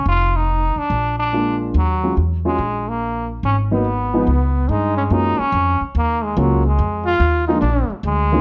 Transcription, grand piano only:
X:1
M:4/4
L:1/8
Q:"Swing" 1/4=143
K:Ebm
V:1 name="Grand piano"
z6 [A,B,=DF]2 | z [G,A,DF] z [G,A,DF] z4 | z [G,B,CE] z [F,A,CE] z4 | [G,A,B,DF] z4 z [G,A,B,DF] z |
z3 [F,A,B,=DF] z3 [E,G,B,_DF] |]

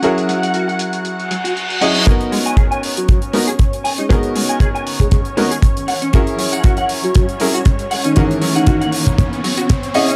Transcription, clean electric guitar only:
X:1
M:4/4
L:1/16
Q:"Swing 16ths" 1/4=118
K:G#m
V:1 name="Clean electric guitar"
F z F, f F f z4 F, F z2 f C | G z G, g G g z4 G, G z2 g D | G z G, g G g z4 G, G z2 f C | F z F, f F f z4 F, F z2 f C |
F z F, f F f z4 F, F z2 f C |]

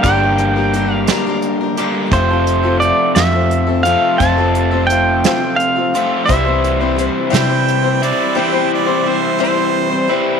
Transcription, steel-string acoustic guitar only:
X:1
M:6/8
L:1/16
Q:3/8=58
K:F
V:1 name="Steel-string acoustic guitar"
[G,DGB] [DGB]2 [DGB] [G,DGB]2 [G,DGB] [DGB]2 [DGB] [G,DGB]2 | [F,A,CFA] [CFA]2 [CFA] [A,CFA]2 [F,A,CFA] [CFA]2 [CFA] [A,CFA]2 | [F,A,CFA] [CFA]2 [CFA] [A,CFA]2 [F,A,CFA] [CFA]2 [CFA] [A,CFA]2 | [C,E,G,CEc] [G,CEc]2 [G,CEc] [G,CEc]2 [C,E,G,CEc] [G,CEc]2 [G,CEc] [G,CEc]2 |
[C,E,G,CEc] [G,CEc]2 [G,CEc] [G,CEc]2 [C,E,G,CEc] [G,CEc]2 [G,CEc] [G,CEc]2 |]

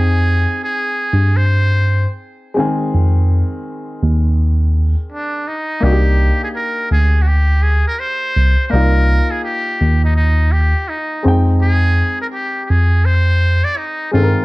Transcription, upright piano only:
X:1
M:4/4
L:1/8
Q:"Swing 16ths" 1/4=83
K:Cm
V:1 name="Upright piano"
[CEAg]6- [CEAg] [E,A,CA]- | [E,A,CA]6- [E,A,CA] z | [B,DE^FG]8 | [B,EFd]6- [B,EFd] [A,CEg]- |
[A,CEg]6- [A,CEg] [E,A,C=AB] |]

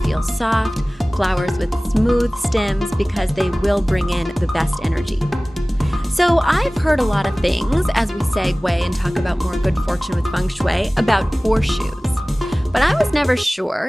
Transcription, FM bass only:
X:1
M:4/4
L:1/16
Q:"Swing 16ths" 1/4=125
K:Cphr
V:1 name="FM bass" clef=bass
z F,,, G,,, z3 F,,, z2 F,, F,,, z2 F,,, C,, F,,, | z F,,, G,,, z3 F,,, z2 F,, F,,, z2 F,,, C,, F,,, | z F,,, G,,, z3 F,,, z2 F,, F,,, z3 E,,, F,,, | z F,,, G,,, z3 F,,, z2 F,, F,,, z2 F,,, C,, F,,, |
z F,,, G,,, z3 F,,, z2 F,, F,,, z2 F,,, C,, F,,, | z F,,, G,,, z3 F,,, z2 F,, F,,, z2 F,,, C,, F,,, | z F,,, G,,, z3 F,,, z2 F,, F,,, z3 F,, z |]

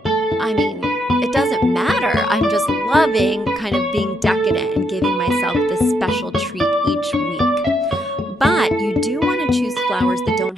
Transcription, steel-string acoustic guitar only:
X:1
M:4/4
L:1/8
Q:"Swing 16ths" 1/4=114
K:Amix
V:1 name="Steel-string acoustic guitar"
A, E D D B, D B, A, | A, E D D B, C B, A, | A, E D D B, D B, A, | A, E D D B, C z A, |
A, E D D B, z B, A, |]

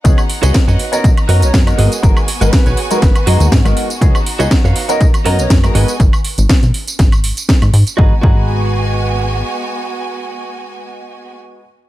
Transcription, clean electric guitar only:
X:1
M:4/4
L:1/16
Q:"Swing 16ths" 1/4=121
K:G#m
V:1 name="Clean electric guitar"
z3 [FBcd] z [FBcd]3 z2 [FABd]2 z2 [FGBd]2- | [FGBd]2 z [FGBd] z [FGBc]3 z2 [FGBd]2 z4 | z3 [FBcd] z [FBc^e]3 z2 [FABd]2 z2 [FGBd]2 | z16 |
[FGB] z [FGB]12- [FGB]2- | [FGB]16 |]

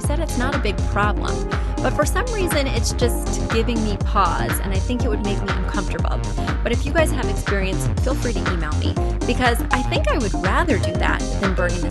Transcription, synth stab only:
X:1
M:4/4
L:1/16
Q:"Swing 16ths" 1/4=121
K:Fdor
V:1 name="Synth stab"
z3 [A,CF] z4 [A,CF] z [A,CG] z4 z | z3 [A,CF] z4 [A,CF] z [A,CG] z4 z | z3 [A,CF] z4 [A,CF] z [A,CG] z4 z | z3 [A,CF] z4 [A,CF] z [A,CG] z4 z |
z3 [A,CF] z4 [A,CF] z [A,CG] z4 z | z3 [A,CF] z4 [A,CF] z [A,CG] z4 z |]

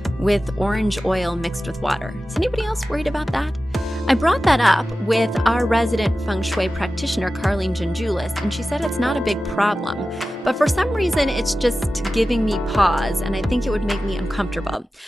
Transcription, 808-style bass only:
X:1
M:4/4
L:1/16
Q:1/4=65
K:Ddor
V:1 name="808-style bass" clef=bass
A,,,8- A,,,2 A,,,4 C,,2 | D,,3 A,,4 D,,3 D,,6 | D,,8- D,, F,3/2 D,,3/2 z2 D,,2 | E,,,3 E,,,4 E,,,3 E,,,4 G,,,2 |]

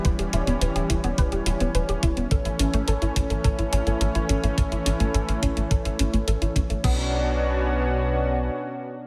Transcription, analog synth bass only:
X:1
M:4/4
L:1/16
Q:1/4=106
K:Bm
V:1 name="Analog synth bass" clef=bass
E,,, E,,, E,,, E,,, E,,, E,,, E,,, E,,, E,,, E,,, E,,, E,,, E,,, E,,, E,,, E,,, | A,,, A,,, A,,, A,,, A,,, A,,, A,,, A,,, A,,, A,,, A,,, A,,, A,,, A,,, A,,, A,,, | A,,, A,,, A,,, A,,, A,,, A,,, A,,, A,,, A,,, A,,, A,,, A,,, A,,, A,,, A,,, A,,, | B,,,12 z4 |]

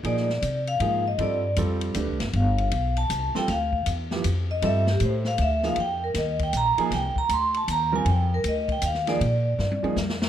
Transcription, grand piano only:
X:1
M:3/4
L:1/8
Q:"Swing" 1/4=157
K:Gphr
V:1 name="Grand piano"
[F,B,EA] z3 [F,B,EA] z | [G,CF=A] z [G,CFA]2 [=A,DG=B] z | z4 z [G,CF=A] | z3 [F,=B,=EG] z2 |
[G,CF=A] z4 [F,B,E_A] | z4 z [F,B,EA] | z4 z [G,CFB] | z4 z [F,B,EA] |
z3 [F,B,EA] z2 |]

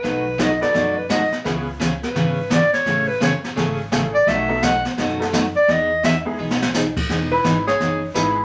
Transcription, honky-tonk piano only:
X:1
M:4/4
L:1/8
Q:"Swing" 1/4=170
K:E
V:1 name="Honky-tonk piano"
z3 [B,DFAB] z4 | [B,CEGB] z6 z | z4 [A,CEGA] z [A,CEGA] z | z [A,B,DFA] z3 [A,B,DFA] z2 |
z3 [G,B,DEG] z4 | z6 [G,B,DEG] z |]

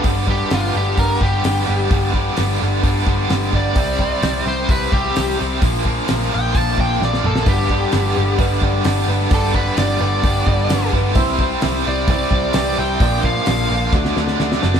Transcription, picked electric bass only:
X:1
M:4/4
L:1/8
Q:1/4=130
K:Clyd
V:1 name="Picked electric bass" clef=bass
G,,,2 G,,, G,,, G,,, G,,, G,,, G,,, | G,,,2 G,,, G,,, G,,, G,,, G,,, G,,, | C,,2 C,, C,, C,, C,, C,, C,, | _B,,,2 B,,, B,,, B,,, B,,, B,,, B,,, |
G,,,2 G,,, G,,, G,,, G,,, G,,, G,,, | G,,,2 G,,, G,,, G,,, G,,, G,,, G,,, | C,,2 C,, C,, C,, C,, C,, C,, | _B,,,2 B,,, B,,, D,, D,, D,, F,,, |]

